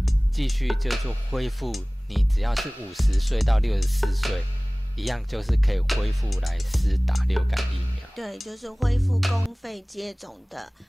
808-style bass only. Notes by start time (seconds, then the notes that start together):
0.08 E1
1.53 F#1
2.16 E1
2.99 E1
3.41 F#1
5.49 F#1
6.74 B1
8.82 F#2